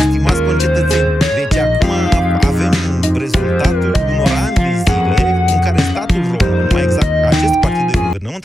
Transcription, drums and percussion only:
0.29 kick loud
0.29 closed hi-hat medium
0.60 closed hi-hat medium
0.91 snare soft
0.91 closed hi-hat medium
1.21 snare loud
1.21 closed hi-hat medium
1.51 kick medium
1.51 snare soft
1.51 closed hi-hat medium
1.82 kick loud
1.82 closed hi-hat medium
2.12 kick medium
2.12 closed hi-hat medium
2.42 kick medium
2.42 closed hi-hat medium
2.73 snare loud
2.73 closed hi-hat medium
3.03 closed hi-hat medium
3.34 kick medium
3.34 closed hi-hat medium
3.64 kick medium
3.64 closed hi-hat medium
3.95 kick medium
3.95 closed hi-hat medium
4.26 snare loud
4.26 closed hi-hat medium
4.56 kick medium
4.56 closed hi-hat medium
4.87 kick loud
4.87 closed hi-hat medium
5.17 kick medium
5.17 closed hi-hat medium
5.48 closed hi-hat medium
5.78 snare loud
5.78 closed hi-hat medium
6.09 kick medium
6.09 closed hi-hat medium
6.40 kick medium
6.40 closed hi-hat medium
6.71 kick medium
6.71 closed hi-hat medium
7.01 kick medium
7.01 closed hi-hat medium
7.32 snare loud
7.32 closed hi-hat medium
7.63 kick medium
7.63 closed hi-hat medium
7.94 kick medium
7.94 closed hi-hat medium

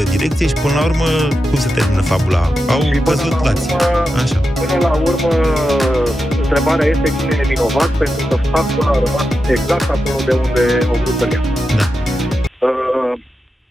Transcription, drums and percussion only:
0.06 open hi-hat loud
0.19 closed hi-hat medium
0.19 claves medium
0.31 kick loud
0.31 closed hi-hat medium
0.44 closed hi-hat soft
0.56 open hi-hat loud
0.56 claves medium
0.69 closed hi-hat medium
0.81 kick loud
0.81 closed hi-hat medium
0.94 closed hi-hat soft
0.94 claves medium
1.06 open hi-hat loud
1.19 closed hi-hat medium
1.31 kick loud
1.31 closed hi-hat medium
1.31 claves medium
1.44 open hi-hat medium
1.56 open hi-hat loud
1.69 closed hi-hat medium
1.69 claves medium
1.81 kick loud
1.81 clap loud
1.81 closed hi-hat medium
1.81 high tom medium
1.94 closed hi-hat soft
1.94 high tom medium
2.06 open hi-hat loud
2.06 mid tom medium
2.06 claves medium
2.19 closed hi-hat medium
2.19 mid tom medium
2.31 kick loud
2.31 closed hi-hat medium
2.31 shekere medium
2.44 closed hi-hat soft
2.44 shekere soft
2.56 open hi-hat loud
2.56 claves medium
2.69 closed hi-hat medium
2.69 shekere medium
2.81 kick loud
2.81 closed hi-hat medium
2.81 shekere medium
2.94 closed hi-hat soft
2.94 claves medium
2.94 shekere soft
3.06 open hi-hat loud
3.19 closed hi-hat medium
3.19 shekere medium
3.31 kick loud
3.31 closed hi-hat medium
3.31 claves medium
3.31 shekere medium
3.44 closed hi-hat soft
3.44 shekere soft
3.56 open hi-hat loud
3.69 closed hi-hat medium
3.69 claves medium
3.69 shekere medium
3.81 kick loud
3.81 clap loud
3.81 closed hi-hat medium
3.81 shekere medium
3.94 closed hi-hat soft
3.94 shekere soft
4.06 open hi-hat loud
4.06 claves medium
4.19 closed hi-hat medium
4.19 shekere medium
4.31 kick loud
4.31 closed hi-hat medium
4.31 shekere medium
4.44 closed hi-hat soft
4.44 claves medium
4.44 shekere soft
4.56 open hi-hat loud
4.69 closed hi-hat medium
4.69 shekere medium
4.81 kick loud
4.81 closed hi-hat medium
4.81 claves medium
4.81 shekere medium
4.94 closed hi-hat soft
4.94 shekere soft
5.06 open hi-hat loud
5.18 closed hi-hat medium
5.18 claves medium
5.18 shekere medium
5.31 kick loud
5.31 closed hi-hat medium
5.31 shekere medium
5.44 open hi-hat medium
5.44 shekere soft
5.56 open hi-hat loud
5.56 claves medium
5.69 closed hi-hat medium
5.69 shekere medium
5.81 kick loud
5.81 clap loud
5.81 closed hi-hat medium
5.81 shekere medium
5.94 closed hi-hat soft
5.94 claves soft
5.94 shekere soft
6.06 open hi-hat loud
6.19 closed hi-hat medium
6.19 shekere medium
6.31 kick loud
6.31 closed hi-hat medium
6.31 claves soft
6.31 shekere medium
6.44 closed hi-hat soft
6.44 shekere soft
6.56 open hi-hat loud
6.69 closed hi-hat medium
6.69 claves soft
6.69 shekere medium
6.81 kick loud
6.81 closed hi-hat medium
6.81 shekere medium
6.94 closed hi-hat soft
6.94 shekere soft
7.06 open hi-hat loud
7.06 claves medium
7.19 closed hi-hat medium
7.19 shekere medium
7.31 kick loud
7.31 closed hi-hat medium
7.31 shekere medium
7.44 closed hi-hat soft
7.44 claves medium
7.44 shekere soft
7.56 open hi-hat loud
7.69 closed hi-hat medium
7.69 shekere medium
7.81 kick loud
7.81 clap loud
7.81 closed hi-hat medium
7.81 claves soft
7.81 shekere medium
7.94 closed hi-hat soft
7.94 shekere soft
8.06 open hi-hat loud
8.19 closed hi-hat medium
8.19 claves medium
8.19 shekere medium
8.31 kick loud
8.31 closed hi-hat medium
8.31 shekere medium
8.44 closed hi-hat soft
8.44 shekere soft
8.56 open hi-hat loud
8.56 claves medium
8.69 closed hi-hat medium
8.69 shekere medium
8.81 kick loud
8.81 closed hi-hat medium
8.81 shekere medium
8.94 closed hi-hat soft
8.94 claves medium
8.94 shekere soft
9.06 open hi-hat loud
9.19 closed hi-hat medium
9.19 shekere medium
9.31 kick loud
9.31 closed hi-hat medium
9.31 claves medium
9.31 shekere medium
9.44 open hi-hat medium
9.44 shekere soft
9.56 open hi-hat loud
9.68 closed hi-hat medium
9.68 claves soft
9.68 shekere medium
9.81 kick loud
9.81 clap loud
9.81 closed hi-hat soft
9.81 shekere medium
9.94 closed hi-hat soft
9.94 shekere soft
10.06 open hi-hat loud
10.06 claves medium
10.19 closed hi-hat medium
10.19 shekere medium
10.31 kick loud
10.31 closed hi-hat medium
10.31 shekere medium
10.44 closed hi-hat soft
10.44 shekere soft
10.56 open hi-hat loud
10.56 claves medium
10.69 closed hi-hat medium
10.69 shekere medium
10.81 kick loud
10.81 closed hi-hat medium
10.81 shekere medium
10.94 closed hi-hat soft
10.94 claves medium
10.94 shekere soft
11.06 open hi-hat loud
11.19 closed hi-hat medium
11.19 shekere medium
11.31 kick loud
11.31 closed hi-hat medium
11.31 claves medium
11.31 shekere medium
11.44 closed hi-hat soft
11.44 shekere soft
11.56 open hi-hat loud
11.69 closed hi-hat medium
11.69 claves medium
11.69 shekere medium
11.81 kick loud
11.81 clap loud
11.81 closed hi-hat medium
11.81 shekere medium
11.94 closed hi-hat soft
11.94 shekere soft
12.06 open hi-hat loud
12.06 claves medium
12.19 closed hi-hat medium
12.19 shekere medium
12.31 kick loud
12.31 closed hi-hat medium
12.31 shekere medium
12.44 shekere soft

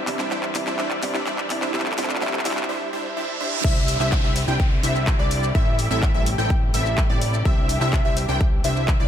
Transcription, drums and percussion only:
0.07 clap medium
0.07 open hi-hat loud
0.07 shaker medium
0.19 clap medium
0.19 shaker soft
0.31 clap loud
0.31 shaker soft
0.43 clap medium
0.55 clap loud
0.55 open hi-hat medium
0.55 shaker medium
0.67 clap medium
0.67 shaker soft
0.79 clap medium
0.79 shaker soft
0.91 clap medium
1.03 clap loud
1.03 open hi-hat loud
1.03 shaker medium
1.15 clap medium
1.15 shaker soft
1.26 clap loud
1.26 shaker soft
1.38 clap medium
1.50 clap loud
1.50 open hi-hat medium
1.50 shaker medium
1.62 clap medium
1.62 shaker soft
1.74 clap loud
1.74 shaker soft
1.80 clap medium
1.86 clap medium
1.92 clap medium
1.98 clap loud
1.98 open hi-hat loud
1.98 shaker medium
2.04 clap medium
2.10 clap medium
2.10 shaker soft
2.15 clap medium
2.21 clap loud
2.21 shaker soft
2.27 clap medium
2.33 clap medium
2.39 clap medium
2.45 clap loud
2.45 open hi-hat loud
2.45 shaker medium
2.51 clap loud
2.57 clap medium
2.57 shaker soft
2.63 clap medium
3.64 kick loud
3.64 crash loud
3.64 shaker soft
3.88 open hi-hat loud
3.88 shaker medium
4.00 clap soft
4.00 shaker soft
4.12 kick loud
4.12 clap loud
4.12 shaker soft
4.36 open hi-hat medium
4.36 shaker medium
4.48 shaker soft
4.60 kick loud
4.60 shaker soft
4.83 open hi-hat loud
4.83 shaker medium
4.96 shaker soft
5.07 kick loud
5.07 clap loud
5.07 shaker soft
5.31 open hi-hat medium
5.31 shaker medium
5.43 shaker soft
5.55 kick loud
5.55 shaker soft
5.79 open hi-hat loud
5.79 shaker medium
5.91 shaker soft
6.02 kick loud
6.02 clap loud
6.02 shaker soft
6.26 open hi-hat loud
6.26 shaker medium
6.39 shaker soft
6.50 kick loud
6.50 shaker soft
6.74 open hi-hat loud
6.74 shaker medium
6.86 shaker soft
6.98 kick loud
6.98 clap loud
6.98 shaker soft
7.22 open hi-hat loud
7.22 shaker medium
7.34 shaker soft
7.45 kick loud
7.45 shaker soft
7.69 open hi-hat loud
7.69 shaker medium
7.81 clap soft
7.81 shaker soft
7.93 kick loud
7.93 clap loud
7.93 shaker soft
8.17 open hi-hat loud
8.17 shaker medium
8.29 shaker soft
8.41 kick loud
8.41 shaker soft
8.64 open hi-hat loud
8.64 shaker medium
8.77 shaker soft
8.88 kick loud
8.88 clap loud
8.88 shaker soft

